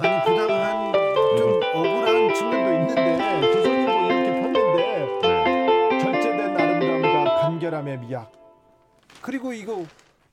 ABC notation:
X:1
M:4/4
L:1/8
Q:1/4=133
K:C
V:1 name="Clean electric guitar"
[EG] [FA] [EG]2 [Gd] [Ac]2 [GB] | [EG] [FA] [EG] [CE]2 [CE] [EG] [FA] | [CG] [FA] [CF]2 [Ac] [GB]2 [FA] | [CF] [FA] [CG] [DF]2 [DF] [CG] [FA] |
E z6 z |]